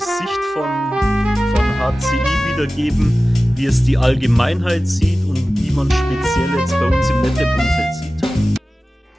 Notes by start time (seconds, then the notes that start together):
0.05 F4
0.25 G4
0.59 D#4
0.91 G4
1.01 G#1, kick, open hi-hat
1.24 G#4
1.35 A#4, closed hi-hat
1.55 G#4, kick, ride
1.68 C2
1.89 kick
2.01 C5, closed hi-hat
2.05 C5
2.24 C#5
2.34 F#1, kick, open hi-hat
2.69 closed hi-hat
2.90 E1, open hi-hat
3.02 A#1, kick, open hi-hat
3.35 closed hi-hat
3.57 muted upright bass stroke, open hi-hat
3.69 B1, kick, open hi-hat
4.03 closed hi-hat
4.14 C#2
4.23 A#1, open hi-hat
4.35 F#2, kick, open hi-hat
4.69 closed hi-hat
5.02 F#2, kick, open hi-hat
5.35 closed hi-hat
5.47 G#2
5.56 F2, open hi-hat
5.69 C#2, kick, open hi-hat
5.90 F#4, kick, ride
6.23 D#2 A#4, open hi-hat
6.35 F2, kick, open hi-hat
6.57 C5
6.68 C#5, snare, closed hi-hat
6.89 C5, kick
7.02 C2, kick, open hi-hat
7.23 snare
7.35 D#5, closed hi-hat
7.57 F5, snare
7.69 D#2, kick, open hi-hat
8.02 closed hi-hat
8.23 muted upright bass stroke, snare, open hi-hat
8.35 G#1, kick, open hi-hat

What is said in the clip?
Sicht von, von HCI wiedergeben, wie es die Allgemeinheit sieht und wie man speziell jetzt bei uns im NetApp-Umfeld sieht?